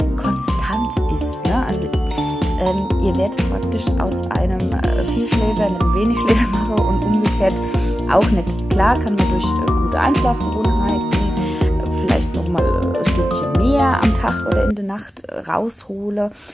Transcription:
Already playing: C3 G3 A#3 C4 D#4 A#4
0.00 C2 D#4, kick, closed hi-hat
0.24 C2 C4 D6, closed hi-hat
0.36 closed hi-hat
0.48 C2 C6, kick, snare, closed hi-hat
0.73 C2 A5, closed hi-hat
0.85 closed hi-hat
0.97 D2 D3 D4 F#4 A4, kick, closed hi-hat
1.21 D4 F#4 C5, closed hi-hat
1.33 closed hi-hat
1.45 D2 A3 F#5, kick, snare, closed hi-hat
1.69 D2 F#3 D4 F#4 A4, closed hi-hat
1.82 closed hi-hat
1.93 D2 F#4 F#5, kick, closed hi-hat
2.11 A#5
2.18 D2 D4 A5, closed hi-hat
2.30 closed hi-hat
2.42 D2, kick, snare, closed hi-hat
2.66 D2 A#5, open hi-hat
2.78 closed hi-hat
2.90 F2 A#3 C4 F4 A#4, kick, closed hi-hat
3.15 C4, closed hi-hat
3.27 C4 F4 A#4, closed hi-hat
3.39 F2 A#3 C4 F4 A#4, kick, snare, clap, closed hi-hat
3.63 F2 F3, closed hi-hat
3.75 closed hi-hat
3.87 F2 F4, kick, closed hi-hat
4.11 F2 C4, closed hi-hat
4.23 closed hi-hat
4.35 F2, kick, closed hi-hat, high tom
4.60 F2, mid tom, open hi-hat
4.72 closed hi-hat, floor tom
4.84 A#1 A#3 D4 F4 A#4, kick, closed hi-hat, crash
5.08 D4, closed hi-hat
5.20 closed hi-hat
5.32 A#1 A#3 D4 F4 A#4 A#5, kick, snare, clap, closed hi-hat
5.56 A#1 F3 A#3 D4 F4 A#4, open hi-hat
5.69 closed hi-hat
5.80 A#1 F4 D6, kick, closed hi-hat
6.05 A#1, closed hi-hat
6.17 C6, closed hi-hat
6.29 A#1 A#3, kick, snare, clap, closed hi-hat
6.53 A#1 F3 A#5, open hi-hat
6.65 closed hi-hat
6.77 A#1 A#3 D4 F4 A#4 A#5, kick, closed hi-hat
7.02 D4, closed hi-hat
7.14 closed hi-hat
7.26 A#1 A#3 A#5, kick, snare, clap, closed hi-hat
7.38 A#3 D4 F4 A#4
7.50 A#1 F3 A#3 D4 F4 A#4, open hi-hat
7.62 closed hi-hat
7.74 A#1 F4, kick, closed hi-hat
7.98 A#1, closed hi-hat
8.11 closed hi-hat
8.22 A#1 A#3, kick, snare, clap, closed hi-hat
8.47 A#1 F3, open hi-hat
8.59 closed hi-hat
8.71 D#2 D#3 A#3 D#4 F#4 A#4, kick, closed hi-hat
8.95 D#4, closed hi-hat
9.07 closed hi-hat
9.19 D#2 A#3 D#4 F#4 A#4 A#5, kick, snare, clap, closed hi-hat
9.43 D#2 F#3 A#3 D#4 F#4 A#4 C6, open hi-hat
9.56 closed hi-hat
9.68 D#2 F#4 D6, kick, closed hi-hat
9.92 D#2, closed hi-hat
10.04 C6, closed hi-hat
10.16 D#2 A#3, kick, snare, clap, closed hi-hat
10.40 D#2 F#3 A#5, open hi-hat
10.52 closed hi-hat
10.64 D#2 A#3 D#4 F#4 A#4 A#5, kick, closed hi-hat
10.89 D#4 A#5, closed hi-hat
11.01 closed hi-hat
11.13 D#2 A#3 A#5, kick, snare, clap, closed hi-hat
11.25 A#3 D#4 F#4 A#4
11.37 D#2 F#3 A#3 D#4 F#4 A#4, closed hi-hat
11.50 closed hi-hat
11.61 D#2 F#4, kick, closed hi-hat
11.86 D#2, closed hi-hat
11.98 closed hi-hat
12.10 D#2 A#3, kick, snare, clap, closed hi-hat
12.34 D#2 F#3, open hi-hat
12.46 closed hi-hat
12.58 F2 A3 C4 F4 A4 C5 C6, kick, closed hi-hat
12.82 C4, closed hi-hat
12.95 D5, closed hi-hat
13.06 F2 A3 C4 F4 A4, kick, snare, clap, closed hi-hat
13.19 C5
13.31 F2 F3 A3 C4 F4 A4 D#6, open hi-hat
13.43 D5, closed hi-hat
13.55 F2 F4, kick, closed hi-hat
13.79 F2 F5, closed hi-hat
13.91 closed hi-hat
14.03 F2 A3, kick, snare, clap, closed hi-hat
14.28 F2 F3 F6, open hi-hat
14.40 closed hi-hat
14.52 F2 A3 C4 F4 C5 F6, kick, closed hi-hat

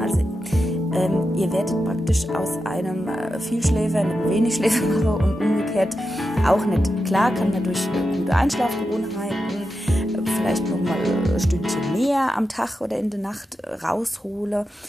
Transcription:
Already playing: F#3 A3 C#4 E4 F#4 G#4 A4 G#5
0.14 kick, closed hi-hat
0.34 muted clean electric guitar stroke, closed hi-hat
0.52 E3 A3 B3 D4 A4, kick, closed hi-hat
0.73 closed hi-hat
0.91 D4 E4 A4, closed hi-hat
1.12 E3 A3 B3 D4 A4, closed hi-hat
1.30 closed hi-hat
1.50 D4 E4 A4, closed hi-hat
1.68 E3 A3 B3 D4 A4, closed hi-hat
1.90 closed hi-hat
2.08 kick, closed hi-hat
2.28 D4 E4 A4, closed hi-hat
2.47 closed hi-hat
2.68 closed hi-hat
2.86 muted clean electric guitar stroke, closed hi-hat
3.07 D4 E4 A4, closed hi-hat
3.26 closed hi-hat
3.46 muted clean electric guitar stroke, closed hi-hat
3.64 E3 A3 B3 D4 A4, kick, closed hi-hat
3.85 closed hi-hat
4.03 D4 E4 A4, closed hi-hat
4.24 E3 A3 B3 D4 A4, closed hi-hat
4.43 closed hi-hat
4.62 D4 E4 A4, closed hi-hat
4.80 E3 A3 B3 D4 A4 B4, closed hi-hat
5.01 D5, kick, closed hi-hat
5.20 D5, kick, closed hi-hat
5.40 D4 E4 A4 E5, closed hi-hat
5.59 E5, closed hi-hat
5.79 closed hi-hat
5.98 F#5, muted clean electric guitar stroke, closed hi-hat
6.18 D4 E4 A4 G#5, closed hi-hat
6.36 A3 E4 F#4 G#4 A5, kick, closed hi-hat
6.58 closed hi-hat
6.76 F#3 A3 C#4 E4, kick, closed hi-hat
6.97 closed hi-hat
7.15 A3 E4 F#4 G#4, closed hi-hat
7.35 F#3 A3 C#4 E4, closed hi-hat
7.53 closed hi-hat
7.74 A3 E4 F#4 G#4, closed hi-hat
7.92 F#3 A3 C#4 E4 G#4, closed hi-hat
8.14 closed hi-hat
8.32 kick, closed hi-hat
8.52 A3 E4 F#4 G#4, closed hi-hat
8.71 closed hi-hat
8.91 closed hi-hat
9.10 muted clean electric guitar stroke, closed hi-hat
9.30 A3 E4 F#4 G#4, closed hi-hat
9.49 closed hi-hat
9.69 muted clean electric guitar stroke, closed hi-hat
9.87 F#3 A3 C#4 E4 G#4, kick, closed hi-hat
10.08 closed hi-hat
10.26 A3 E4 F#4 G#4, closed hi-hat
10.47 F#3 A3 C#4 E4 G#4, closed hi-hat
10.65 closed hi-hat
10.86 A3 E4 F#4 G#4, closed hi-hat
11.04 F#3 A3 C#4 E4 G#4, closed hi-hat
11.25 kick, closed hi-hat
11.44 kick, closed hi-hat
11.64 A3 E4 F#4 G#4, closed hi-hat
11.83 closed hi-hat
12.03 closed hi-hat

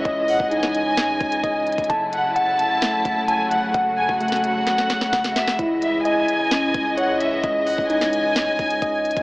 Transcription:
Already playing: C#3 E3 G#3 C#4 E4 C#5 D#5
0.05 C#2 D#5, kick, closed hi-hat
0.28 F#5, open hi-hat
0.40 C#2, kick
0.51 D#4 G#5, closed hi-hat
0.63 snare
0.75 closed hi-hat
0.97 E2, snare, closed hi-hat
1.09 C#2
1.20 C#2, kick, closed hi-hat
1.32 closed hi-hat
1.43 C#2 D#5, kick, closed hi-hat
1.67 closed hi-hat
1.72 closed hi-hat
1.78 C#2, kick, closed hi-hat
1.84 closed hi-hat
1.90 F#1 F#3 A3 E4 A5, kick, closed hi-hat
2.13 F#5, closed hi-hat
2.36 F#5 A5, closed hi-hat
2.59 closed hi-hat
2.82 A3, snare, closed hi-hat
3.05 F#1, kick, closed hi-hat
3.28 G#5 A5, closed hi-hat
3.51 F#5, closed hi-hat
3.74 F#1 F#4 F#5, kick, closed hi-hat
3.97 G#5
4.09 F#1, kick
4.20 A3 F#5, closed hi-hat
4.28 snare, closed hi-hat
4.36 closed hi-hat
4.44 closed hi-hat
4.67 snare, closed hi-hat
4.78 snare
4.90 snare, closed hi-hat
5.01 snare
5.13 F#1 F#5, kick, snare, closed hi-hat
5.24 snare
5.36 E5, snare, closed hi-hat
5.47 snare
5.59 C#2 E3 G#3 E4 D#5, kick, closed hi-hat
5.82 E5, closed hi-hat
6.05 D#5 G#5, closed hi-hat
6.28 closed hi-hat
6.51 C#4, snare, closed hi-hat
6.74 C#2, kick, closed hi-hat
6.97 C#5 F#5, closed hi-hat
7.20 E5, closed hi-hat
7.44 C#2 D#5, kick, closed hi-hat
7.67 F#5, open hi-hat
7.78 C#2, kick
7.90 D#4 G#5, closed hi-hat
8.01 snare
8.13 closed hi-hat
8.36 E2, snare, closed hi-hat
8.47 C#2
8.59 C#2, kick, closed hi-hat
8.70 closed hi-hat
8.82 C#2 D#5, kick, closed hi-hat
9.05 closed hi-hat
9.11 closed hi-hat
9.17 C#2, kick, closed hi-hat

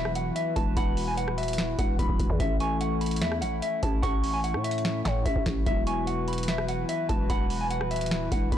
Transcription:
Already playing: E1 E3 F#3 B3 E4 F#4 B4 E5 B5
0.05 cross-stick
0.15 F#5, closed hi-hat
0.36 E5, closed hi-hat
0.56 E1 A5, kick, closed hi-hat
0.77 E1 F#5 B5, kick, closed hi-hat
0.97 open hi-hat
1.08 G#5
1.17 F#5, closed hi-hat
1.28 D#1, cross-stick
1.38 E5, closed hi-hat
1.43 closed hi-hat
1.48 closed hi-hat
1.53 closed hi-hat
1.58 snare, closed hi-hat
1.79 E1 F#5, kick, closed hi-hat
1.96 E1 E3 F#3 B3 B5, kick, closed hi-hat
2.01 E4 F#4
2.09 D#1, kick
2.20 E1, kick, closed hi-hat
2.30 E2, kick
2.34 E3 A3
2.40 A1 A3 C#4 E4 E5, kick, closed hi-hat
2.46 A4
2.60 G#5 C#6, closed hi-hat
2.81 F#5, closed hi-hat
3.01 B5, closed hi-hat
3.06 closed hi-hat
3.11 closed hi-hat
3.16 closed hi-hat
3.22 E2 E5, snare
3.32 cross-stick
3.41 A1 F#5, closed hi-hat
3.62 E5, closed hi-hat
3.83 A1 A5, kick, closed hi-hat
4.02 A1 F#5 C#6, kick, closed hi-hat
4.24 open hi-hat
4.34 G#5
4.44 F#5, closed hi-hat
4.54 A2, cross-stick
4.64 E5, closed hi-hat
4.71 closed hi-hat
4.78 closed hi-hat
4.85 snare, closed hi-hat
5.05 A2 F#5, kick, snare, closed hi-hat
5.26 A1 E5, kick, closed hi-hat
5.36 A1, kick
5.46 A1, kick, snare, closed hi-hat
5.61 E3 F#3
5.66 E1 E3 B3 E4 F#4 B4 E5, kick, closed hi-hat
5.72 F#4
5.87 G#5 C#6, closed hi-hat
6.07 F#5, closed hi-hat
6.28 B5, closed hi-hat
6.33 closed hi-hat
6.38 closed hi-hat
6.43 closed hi-hat
6.48 E5, snare, closed hi-hat
6.58 cross-stick
6.68 F#5, closed hi-hat
6.89 E5, closed hi-hat
7.09 E1 A5, kick, closed hi-hat
7.30 E1 F#5 B5, kick, closed hi-hat
7.50 open hi-hat
7.61 G#5
7.71 F#5, closed hi-hat
7.81 D#1, cross-stick
7.91 E5, closed hi-hat
7.96 closed hi-hat
8.01 closed hi-hat
8.06 closed hi-hat
8.11 snare, closed hi-hat
8.32 E1 F#5, kick, closed hi-hat
8.49 E1 E3 F#3 B3 B5, kick, closed hi-hat
8.54 E4

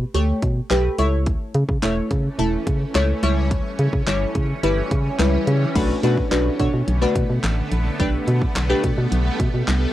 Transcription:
0.14 D2 A3 G4 C#5, closed hi-hat
0.42 B2, kick, closed hi-hat
0.70 B1 A3 G4 B4, snare, clap, closed hi-hat
0.98 C#2 A3 E4 C#5, closed hi-hat
1.26 E3 A3 C#4, kick, closed hi-hat
1.54 C#3, closed hi-hat
1.69 C#3, kick
1.82 E1 A3 E4 C#5, snare, clap, closed hi-hat
2.11 C#3, kick, closed hi-hat
2.39 E1 A3 E4 A4, closed hi-hat
2.67 C#3, kick, closed hi-hat
2.95 C#2 A3 E4 C#5, snare, clap, closed hi-hat
3.23 C#2 E3 G3 E4 C#5, closed hi-hat
3.51 kick, closed hi-hat
3.79 C#3, closed hi-hat
3.93 C#3, kick
4.07 G1 G3 E4 C#5, snare, clap, closed hi-hat
4.35 C#3, kick, closed hi-hat
4.63 G1 G3 E4 B4, closed hi-hat
4.91 C#3, kick, closed hi-hat
5.19 C#2 G3 E4 B4, snare, clap, closed hi-hat
5.47 C#3, closed hi-hat
5.75 B1 D3 A3 B3 D4 F#4 B4, kick, closed hi-hat, crash
6.03 B2 A3 D4 F#4 B4, closed hi-hat
6.17 kick
6.31 B1 A3 D4 F#4 B4, snare, clap, closed hi-hat
6.59 B2 A3 D4 F#4 C#5, kick, closed hi-hat
6.74 B2
6.88 B1, closed hi-hat
7.02 A3 D4 F#4 B4
7.16 B2, kick, closed hi-hat
7.30 B2
7.44 A1, snare, clap, closed hi-hat
7.72 A#1, closed hi-hat
8.00 B1 G3 A3 D4 G4 B4, kick, closed hi-hat
8.28 B2, closed hi-hat
8.42 kick
8.55 B1, snare, clap, closed hi-hat
8.70 A3 D4 G4 B4
8.84 B2, kick, closed hi-hat
8.98 B2
9.12 B1, closed hi-hat
9.40 B2, kick, closed hi-hat
9.54 B2
9.68 C2, snare, clap, closed hi-hat

